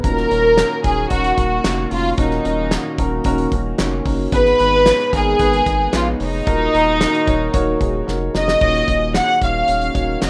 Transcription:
0.04 sub bass D#1, upright piano A#2 C#4 D#4 F#4 A#4, analog synth pad D#3 A#3 C#4 F#4, violin section A#4, kick, closed hi-hat
0.17 snare
0.30 sub bass D#1, upright piano C#4 D#4 F#4 C#5, closed hi-hat
0.57 upright piano C#4 D#4 F#4 C#5, snare, clap, closed hi-hat
0.84 sub bass D#1, upright piano C#4 D#4 F#4 A#4, violin section G#4, kick, closed hi-hat
1.10 sub bass D#1, upright piano C#4 D#4 F#4 A#4, violin section F#4, kick, closed hi-hat
1.24 closed hi-hat
1.37 sub bass D#1, upright piano C#4 D#4 F#4 A#4, violin section F#4, kick, closed hi-hat
1.64 sub bass F1, upright piano C#4 D#4 F#4 A#4, snare, clap, closed hi-hat
1.91 sub bass F1, upright piano C#4 D#4 F#4 A#4, violin section F4, open hi-hat
2.18 sub bass D#1, upright piano A#2 C#4 D#4 F#4 A#4, violin section D#4, kick, closed hi-hat
2.31 snare
2.45 sub bass D#1, upright piano C#4 D#4 F#4 A#4, closed hi-hat
2.71 upright piano C#4 D#4 F#4 A#4, snare, clap, closed hi-hat
2.98 sub bass D#1, upright piano C#4 D#4 F#4 A#4, kick, closed hi-hat
3.24 sub bass D#1, upright piano C#4 D#4 F#4 A#4, kick, closed hi-hat
3.38 closed hi-hat
3.52 sub bass D#1, upright piano C#4 D#4 F#4 A#4, kick, closed hi-hat
3.78 sub bass F1, upright piano C#4 D#4 F#4 C#5, snare, clap, closed hi-hat
4.05 sub bass F#1, upright piano C#4 D#4 F#4 A#4, kick, open hi-hat
4.32 sub bass G#1, upright piano G#2 D#3 B3 D#4 G#4 B4, analog synth pad G#3 B3 D#4, violin section B4, kick, closed hi-hat
4.45 snare
4.60 sub bass G#1, upright piano B3 D#4 G#4 B4, closed hi-hat
4.86 upright piano B3 D#4 G#4 C#5, snare, clap, closed hi-hat
5.00 closed hi-hat
5.13 sub bass G#1, upright piano B3 D#4 G#4 A#4, violin section G#4, kick, closed hi-hat
5.39 sub bass G#1, upright piano B3 D#4 G#4 B4, kick, closed hi-hat
5.53 closed hi-hat
5.66 sub bass G#1, upright piano B3 D#4 G#4 B4, kick, closed hi-hat
5.93 sub bass A#1, upright piano B3 D#4 G#4 C#5, violin section F4, snare, clap, closed hi-hat
6.20 sub bass F1, upright piano B3 D#4 G#4 C#5, violin section D#4, open hi-hat
6.46 sub bass D#1, upright piano A#2 A#3 D#4 F#4 A#4, analog synth pad D#3 F#4 A#4, kick, closed hi-hat
6.74 sub bass D#1, upright piano A#3 D#4 F#4 A#4, closed hi-hat
7.00 upright piano A#3 D#4 F#4 A#4, snare, clap, closed hi-hat
7.15 closed hi-hat
7.27 sub bass D#1, upright piano A#3 D#4 F#4 C#5, kick, closed hi-hat
7.54 sub bass D#1, upright piano A#3 D#4 F#4 C#5, kick, closed hi-hat
7.80 sub bass D#1, upright piano A#3 D#4 F#4 G#4 A#5, kick, closed hi-hat
8.07 sub bass F1, upright piano A#3 D#4 F#4 A#4 F#5, snare
8.34 sub bass F1, upright piano A#3 D#4 F#4 A#4, violin section D#5, snare
8.48 snare
8.60 sub bass D#1, upright piano A#2 D#4 F#4 C#5, analog synth pad D#3 A#3 C#4 F#4, kick, crash
8.74 snare
8.88 sub bass D#1, upright piano D#4 F#4 C#5, kick, closed hi-hat
9.14 upright piano D#4 F#4 G#4, violin section F#5, snare, clap, closed hi-hat
9.42 sub bass D#1, upright piano D#4 F#4 C#5, violin section F5, kick, closed hi-hat
9.68 sub bass D#1, upright piano D#4 F#4 C#5, closed hi-hat
9.81 closed hi-hat
9.94 sub bass D#1, upright piano D#4 F#4 C#5, kick, closed hi-hat
10.22 sub bass F1, upright piano D#4 F#4 C#5, violin section D#5, snare, clap, closed hi-hat

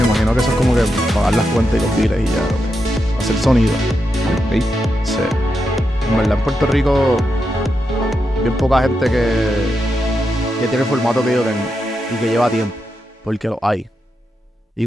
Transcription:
Already playing: grand piano G#3 B3 E4 B4, string section G#3 B3 E4
0.04 analog synth bass E1, supersaw synth B3 E4 B4, synth pluck B5, closed hi-hat, cabasa
0.15 kick, clap, closed hi-hat, cabasa
0.27 closed hi-hat
0.39 analog synth bass E1, supersaw synth B3 E4 B4, synth pluck B5, open hi-hat, cabasa
0.50 grand piano G#3 B3 E4 B4, closed hi-hat, cabasa
0.62 analog synth bass E1, supersaw synth B3 E4 G#4, synth pluck G#5, kick, snare, closed hi-hat, cabasa
0.74 snare, closed hi-hat
0.86 open hi-hat, cabasa
0.94 analog synth bass E2, snare, closed hi-hat
0.98 supersaw synth B3 E4 C#5, synth pluck C#6, cabasa
1.09 kick, snare, clap, closed hi-hat, cabasa
1.21 closed hi-hat
1.25 snare
1.33 analog synth bass E2, supersaw synth B3 E4 G#4, synth pluck G#5, open hi-hat, cabasa
1.41 snare, closed hi-hat
1.45 cabasa
1.55 analog synth bass A1, grand piano A2 E3 A3 C#4 A4, supersaw synth A3 C#4 E4, string section A4 C#5 E5 C#6, kick, sub drop
1.80 open hi-hat
1.91 analog synth bass A1, supersaw synth A3 C#4 F#4
2.03 kick
2.26 analog synth bass A1, supersaw synth A3 C#4 F#4, open hi-hat
2.37 grand piano A2 E3 A3 C#4 A4
2.50 analog synth bass A1, supersaw synth A3 C#4 E4, kick
2.73 open hi-hat
2.85 analog synth bass A1, supersaw synth A3 C#4 A4
2.97 kick
3.20 analog synth bass A1, supersaw synth A3 C#4 E4, open hi-hat
3.42 analog synth bass A1, grand piano A2 E3 A3 C#4 A4, supersaw synth C#4 E4, kick
3.67 open hi-hat
3.79 analog synth bass A1, supersaw synth A3 C#4 F#4
3.91 kick
4.14 analog synth bass A1, supersaw synth A3 C#4 F#4, open hi-hat
4.24 grand piano A2 E3 A3 C#4 A4
4.37 analog synth bass A1, supersaw synth A3 E4, kick
4.61 open hi-hat
4.73 analog synth bass A2, supersaw synth A3 C#4 A4
4.84 kick
5.08 analog synth bass A2, supersaw synth A3 C#4 E4, open hi-hat
5.30 analog synth bass F#1, grand piano F#3 A3 C#4 A4, supersaw synth A3 C#4 F#4, string section F#5, kick
5.55 open hi-hat
5.66 analog synth bass F#1, supersaw synth A3 C#4 G#4
5.78 kick
6.01 analog synth bass F#1, supersaw synth A3 C#4 G#4, open hi-hat
6.12 grand piano F#3 A3 C#4 A4
6.25 analog synth bass F#1, supersaw synth A3 C#4 F#4, kick
6.48 open hi-hat
6.60 analog synth bass F#1, supersaw synth A3 C#4 A4
6.72 kick
6.95 analog synth bass F#1, supersaw synth A3 C#4 F#4, open hi-hat
7.17 analog synth bass F#1, grand piano F#3 A3 C#4 A4, supersaw synth A3 C#4 F#4, kick
7.42 open hi-hat
7.54 analog synth bass F#1, supersaw synth A3 C#4 G#4
7.66 kick
7.89 analog synth bass F#1, supersaw synth A3 C#4 G#4, open hi-hat
8.00 grand piano F#3 A3 C#4 A4
8.12 analog synth bass F#1, supersaw synth A3 C#4 F#4, kick
8.36 analog synth bass F#1, supersaw synth A3 C#4 A4, open hi-hat
8.59 kick
8.71 analog synth bass F#2, supersaw synth A3 C#4 G#4
8.83 analog synth bass F#2, supersaw synth A3 C#4 F#4, open hi-hat
9.04 analog synth bass A1, string section A2 A3 E4 C#5 E5, grand piano E3 A3 C#4 A4, supersaw synth A3 C#4 E4, kick

